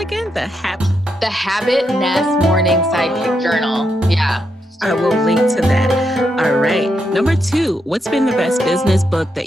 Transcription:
Already playing: cello E2, oud E4
0.26 darbuka tek
0.40 darbuka ka
0.53 darbuka tek
0.67 darbuka ka
0.80 riq, darbuka dum
1.07 riq, darbuka tek
1.60 oud B3, shakuhachi B4, riq, darbuka tek
1.87 oud C4, shakuhachi C5
2.14 oud D4, shakuhachi D5, riq, darbuka tek
2.27 riq, darbuka ka
2.41 oud E4, shakuhachi E5, riq, darbuka dum
2.67 oud E4, shakuhachi E5, riq, darbuka tek
2.94 oud C4, shakuhachi C5
3.15 oud C4
3.20 oud B3, shakuhachi C5, riq, darbuka tek
3.25 shakuhachi B4
3.48 oud A3, shakuhachi A4
3.75 riq, darbuka tek
3.89 riq, darbuka ka
4.02 riq, darbuka dum
4.29 riq, darbuka tek
4.83 oud G3, shakuhachi G4, riq, darbuka tek
4.91 oud A3
4.98 oud G3
5.10 oud A3, shakuhachi A4
5.36 oud B3, shakuhachi B4, riq, darbuka tek
5.50 riq, darbuka ka
5.62 oud C4, shakuhachi C5, riq, darbuka dum
5.83 oud B3
5.90 oud C4, riq, darbuka tek
6.16 oud B3, shakuhachi B4
6.44 oud A3, riq, darbuka tek
6.64 oud A3
6.69 oud G3, shakuhachi G4, riq, darbuka tek
6.85 darbuka ka
6.98 riq, darbuka tek
7.12 riq, darbuka ka
7.25 riq, darbuka dum
7.52 riq, darbuka tek
8.06 oud A3, shakuhachi A4, riq, darbuka tek
8.31 oud B3, shakuhachi B4
8.60 oud C4, shakuhachi C5, riq, darbuka tek
8.73 darbuka ka
8.87 riq, darbuka dum
9.13 riq, darbuka tek

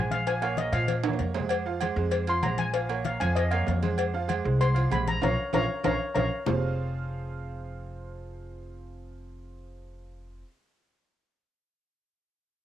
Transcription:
Already playing: upright bass A#1, upright piano G#3 G#4 C5, steel pan G#5
0.11 steel pan F5, cowbell, high conga
0.26 upright piano F3 F4 F5, steel pan G#5, cowbell, low agogo
0.41 upright piano A#3 A#4 C#5, steel pan F5, high conga, low agogo
0.57 steel pan D#5, cowbell, high conga
0.72 upright bass A#2, upright piano F3 F4 F5, steel pan F5, cowbell, high conga, low agogo
0.88 cowbell, high conga, low agogo
1.04 upright piano A#3 A#4 C#5, high timbale, low agogo
1.09 high conga
1.14 low timbale
1.19 upright bass F2, cowbell, low conga
1.34 upright piano G#3 G#4 C5, low timbale, low agogo
1.40 low conga
1.49 cowbell, high conga, low agogo
1.66 upright piano F3 F4 F5, high conga
1.81 upright piano G#3 G#4 C5, cowbell, high conga, low agogo
1.96 upright bass F2, upright piano G#3 G#4 C5
2.11 cowbell, high conga, low agogo
2.27 upright piano F3 F4 F5, steel pan C6, high conga, low agogo
2.43 upright bass A#1, upright piano G#3 G#4 C5, steel pan A#5, cowbell, high conga, low timbale, low agogo
2.58 steel pan G#5, cowbell, high conga
2.73 upright piano F3 F4 F5, cowbell, high conga, low agogo
2.89 upright piano A#3 A#4 C#5, high conga, low agogo
3.04 steel pan F5, cowbell, high conga
3.20 upright bass F2, upright piano F3 F4 F5, steel pan G#5, cowbell, high conga, low agogo
3.35 steel pan D#5, cowbell, high conga, low agogo
3.51 upright piano A#3 A#4 C#5, steel pan F5, high conga, low agogo
3.67 upright bass F2, cowbell, high conga, low timbale
3.82 upright piano G#3 G#4 C5, high conga, low agogo
3.98 cowbell, high conga, low agogo
4.13 upright piano F3 F4 F5, high conga
4.28 upright piano G#3 G#4 C5, cowbell, high conga, low agogo
4.44 upright bass C2, upright piano G#3 G#4 C5
4.61 steel pan C6, cowbell, high conga, low agogo
4.74 upright piano F3 F4 F5, high conga, low agogo
4.90 upright bass A#1, upright piano G#3 G#4 C5, steel pan B5, cowbell, high conga, low timbale, low agogo
5.07 steel pan A#5, cowbell, high conga
5.21 upright bass A#1, upright piano C#4 F4 A#4, steel pan C#5 F5 A#5, cowbell, high conga, high timbale
5.53 upright bass A#1, upright piano C#4 F4 A#4, steel pan C#5 F5 A#5, cowbell, high conga, high timbale
5.84 upright bass A#1, upright piano C#4 F4 A#4, steel pan C#5 F5 A#5, cowbell, high conga, high timbale
6.15 upright bass A#1, upright piano C#4 F4 A#4, steel pan C#5 F5 A#5, cowbell, high conga, high timbale
6.46 upright bass F1, upright piano F3 C4 F4 G#4 C5 F5, low bongo, low conga, low timbale

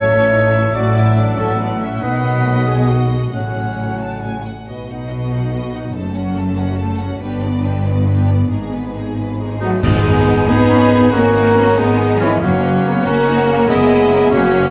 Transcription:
Already playing: viola section A3, trombone section A3, french horn section C#4 A4, violin section C#5 C#6, clarinet C#5, oboe E5, flute section A5
0.10 double bass section A1, cello section A2, trombone section E3, viola section C#4, violin section E5
0.32 viola section D#4, violin section C#5
0.53 viola section E4, violin section E5
0.73 double bass section A1, cello section A2, trombone section F#3, french horn section A3 A4, viola section F#4, clarinet D5, violin section D5 D6, flute section F#5
0.95 viola section E4, violin section E5
1.16 viola section D4, violin section D5
1.38 double bass section A1, cello section A2, viola section C#4, clarinet A4, violin section E5 A5
1.58 viola section B3, violin section D5
1.81 viola section C#4, violin section E5
2.01 double bass section B1, timpani B2, cello section B2, trombone section D#3 F#3, french horn section B3 F#4, viola section D#4, clarinet B4, oboe D#5, violin section D#5 B5
2.25 viola section B3
2.46 viola section A3
2.66 viola section G#3, clarinet G#4, violin section G#5
2.88 clarinet F#4, violin section F#5
3.32 double bass section A1, cello section A2, trombone section C#3 F#3, viola section F#3, french horn section A3 F#4, clarinet C#4, violin section C#5 F#5, flute section F#5, oboe F#5
4.00 violin section A5
4.24 violin section G#5
4.46 violin section F#5
4.66 double bass section B1, cello section B2, french horn section F#3 D#4, viola section F#4, violin section B4 D#5
4.88 viola section D#4, violin section D#5 F#5
5.09 viola section F#4, violin section B4 D#5
5.32 viola section D#4, violin section D#5 F#5
5.52 viola section F#4, violin section B4 D#5
5.73 viola section D#4, violin section D#5 F#5
5.93 double bass section F#1, cello section F#2, french horn section A3 C#4, viola section A3, violin section A4 A5
6.13 viola section C#4, violin section F#4 F#5
6.34 viola section A3, violin section A4 A5
6.56 viola section C#4, violin section F#4 F#5
6.78 viola section A3, violin section A4 A5
6.98 viola section C#4, violin section F#4 F#5
7.20 double bass section G1, cello section G2, french horn section B3 D4, viola section D4, violin section G4 B4
7.41 viola section B3, violin section B4 D5
7.63 viola section D4, violin section G4 B4
7.84 viola section B3, violin section B4 D5
8.06 viola section D4, violin section G4 B4
8.27 viola section B3, violin section B4 D5
8.50 double bass section G#1, cello section G#2, viola section G#3, french horn section D#4, violin section D#4 G#4
8.73 viola section B3, violin section G#4 B4
8.96 viola section G#3, violin section D#4 G#4
9.18 viola section B3, violin section G#4 B4
9.39 viola section G#3, violin section D#4 G#4
9.59 cello section F#3, clarinet A3, violin section A3 D#4 G#4 B4, viola section B3, oboe D#4, french horn section F#4, flute section F#5
9.81 double bass section G#1, timpani G#2, cello section G#3, viola section B3, clarinet B3, violin section B3 D#4, oboe D#4, french horn section G#4, flute section G#5, concert bass drum, crash
10.24 trombone section D#3 B3
10.47 double bass section G#1, cello section B3, clarinet D#4, violin section D#4 G#4, viola section D#4, oboe G#4, french horn section B4, flute section B5
10.69 viola section C#4
10.89 trombone section D#3 B3, viola section B3
11.11 double bass section G#1, cello section A#3, viola section C#4, clarinet C#4, violin section C#4 F#4, oboe F#4, french horn section A#4, flute section A#5
11.34 viola section D#4
11.55 trombone section D#3 B3, viola section C#4
11.76 double bass section G#1, cello section G#3, clarinet B3, violin section B3 D#4, viola section B3, oboe D#4, french horn section G#4, flute section G#5
12.20 trombone section D#3 B3, cello section E3, violin section G#3 C#4, clarinet G#3, oboe C#4, french horn section E4, flute section E5
12.39 double bass section F#1, cello section F#3, violin section A#3 C#4, clarinet A#3, viola section A#3, oboe C#4, french horn section F#4, flute section F#5
12.63 viola section C#4
12.84 trombone section C#3 A#3, viola section B3
13.04 double bass section F#1, cello section A#3, violin section C#4 F#4, viola section C#4, clarinet C#4, oboe F#4, french horn section A#4, flute section A#5
13.26 viola section D#4
13.47 trombone section C#3 A#3, viola section C#4
13.67 double bass section F#1, cello section G#3, violin section B3 E4, clarinet B3, oboe E4, french horn section G#4, viola section D#5, flute section G#5
14.10 trombone section C#3 A#3
14.31 double bass section F#1, cello section F#3, clarinet A#3, violin section A#3 C#4, oboe C#4, viola section C#4, french horn section F#4, flute section F#5

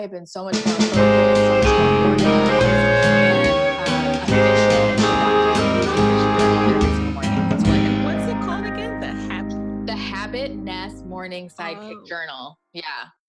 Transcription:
0.52 snare
0.66 snare
0.79 snare
0.93 upright bass G#1, steel-string acoustic guitar G#2 G3 C4 D#4, saxophone section G#3 D#4 G4 C5, kick, ride
1.34 steel-string acoustic guitar G#2 G3 C4 D#4, hi-hat pedal, ride
1.62 saxophone section D#3 C4 G4 G#4, kick, ride
1.76 upright bass F1, steel-string acoustic guitar F3 G#3 D#4 G4
2.04 grand piano F3 G#3 D#4 G4
2.18 steel-string acoustic guitar F3 G#3 D#4 G4, hi-hat pedal, ride
2.22 saxophone section G3 C4 D#4 A#4
2.46 saxophone section G#3 C5, ride
2.50 saxophone section D#4 G4
2.59 upright bass A#1, steel-string acoustic guitar A#2 D#3 G#3 C#4, saxophone section C5, kick, ride
2.64 saxophone section G#3 F4 C5 C#5
3.02 steel-string acoustic guitar A#2 D#3 G#3 C#4, hi-hat pedal, ride
3.29 grand piano D#3 B3 C#4 G4
3.44 upright bass D#2, steel-string acoustic guitar D#3 B3 C#4 G4, kick, ride
3.86 steel-string acoustic guitar D#3 B3 C#4 G4, hi-hat pedal, ride
4.13 ride
4.27 upright bass G#1, steel-string acoustic guitar G#2 G3 C4 D#4, grand piano D#3 G#3 C4 G4, saxophone section G#3, kick, ride
4.31 saxophone section D#4 G4 C5
4.56 snare
4.70 upright bass A1, steel-string acoustic guitar G#2 G3 C4 D#4, snare, hi-hat pedal, ride
4.97 saxophone section D#3 C4 G4 G#4, snare, ride
5.11 upright bass D#2, steel-string acoustic guitar G#2 G3 C4 D#4
5.53 steel-string acoustic guitar G#2 G3 C4 D#4, hi-hat pedal, ride
5.58 saxophone section G3 C4 D#4 A#4
5.82 saxophone section D#3 C4 G4 G#4, ride
5.96 upright bass G#1, steel-string acoustic guitar G#2 G3 C4 D#4, kick, ride
6.38 upright bass G1, steel-string acoustic guitar G#2 G3 C4 D#4, hi-hat pedal, ride
6.66 grand piano D#3 G#3 C4 G4
6.79 upright bass D#2, steel-string acoustic guitar G#2 G3 C4 D#4, kick, ride
7.22 steel-string acoustic guitar G#2 G3 C4 D#4, hi-hat pedal
7.36 high tom
7.51 high tom
7.58 grand piano G#2 D#3
7.64 upright bass G#1, steel-string acoustic guitar G#2 G3, grand piano A#3 C4, kick, crash
7.68 steel-string acoustic guitar C4 D#4, grand piano G4
8.06 grand piano A#4
8.14 grand piano D#5
8.22 grand piano G5
8.31 grand piano A#5
8.41 grand piano D#6
8.51 grand piano G6
8.63 grand piano A#6

